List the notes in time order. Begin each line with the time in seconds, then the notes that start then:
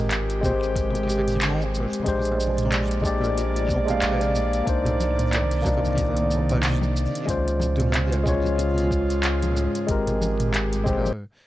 Already playing: G#1 G#3 C4 G4 A#4
0.11 clap, closed hi-hat, shaker
0.30 closed hi-hat, shaker
0.41 G#3 C4 G4, kick, shaker
0.46 C5
0.63 shaker
0.76 kick, closed hi-hat, shaker
0.95 closed hi-hat, shaker
1.10 shaker
1.28 closed hi-hat, mid tom, shaker
1.42 clap, closed hi-hat, shaker
1.61 shaker
1.75 shaker
1.93 closed hi-hat, shaker
2.04 A#1 G#3 A#3 D4 G4 D5, kick, closed hi-hat, shaker
2.08 C5
2.25 closed hi-hat, shaker
2.40 shaker
2.58 closed hi-hat, mid tom, shaker
2.72 clap, closed hi-hat, shaker
2.91 closed hi-hat, shaker
3.02 G#3 D4 G4, kick, shaker
3.07 D5
3.24 shaker
3.38 closed hi-hat, shaker
3.56 closed hi-hat, shaker
3.69 kick, shaker
3.85 G#3 D4 G4, closed hi-hat, shaker
3.90 F5
4.02 A#1, clap, closed hi-hat, shaker
4.21 closed hi-hat, shaker
4.36 shaker
4.53 closed hi-hat, shaker
4.64 C2 C3 D#3 A#3 D4 D#4, kick, closed hi-hat, shaker
4.69 C5
4.85 closed hi-hat, low conga, shaker
5.00 high conga, shaker
5.19 closed hi-hat, mid tom, shaker
5.33 clap, closed hi-hat, shaker
5.51 closed hi-hat, shaker
5.62 A#3 D4 D#4, kick, low conga, shaker
5.67 D5
5.84 high conga, shaker
5.97 kick, closed hi-hat, shaker
6.17 closed hi-hat, shaker
6.31 shaker
6.49 closed hi-hat, mid tom, shaker
6.63 clap, closed hi-hat, shaker
6.81 high conga, shaker
6.97 shaker
7.15 closed hi-hat, shaker
7.25 C#2 C#3 G#3 C#4 F4, kick, closed hi-hat
7.29 C5, shaker
7.48 closed hi-hat, shaker
7.60 high conga, shaker
7.80 closed hi-hat, mid tom, shaker
7.94 clap, closed hi-hat, shaker
8.12 closed hi-hat, shaker
8.24 G#3 C#4 F4, kick, low conga, shaker
8.29 C#5
8.45 high conga, shaker
8.59 closed hi-hat, shaker
8.78 closed hi-hat, shaker
8.91 kick, shaker
9.10 closed hi-hat, shaker
9.23 clap, closed hi-hat, shaker
9.42 closed hi-hat, high conga, shaker
9.57 shaker
9.75 closed hi-hat, shaker
9.86 G#1 G#3 C4 G4, kick, closed hi-hat, shaker
9.91 A#4
10.07 closed hi-hat, low conga, shaker
10.22 high conga, shaker
10.40 closed hi-hat, mid tom, shaker
10.54 clap, closed hi-hat, shaker
10.73 closed hi-hat, shaker
10.84 G#3 C4 G4, kick, low conga, shaker
10.88 C5
11.05 high conga, shaker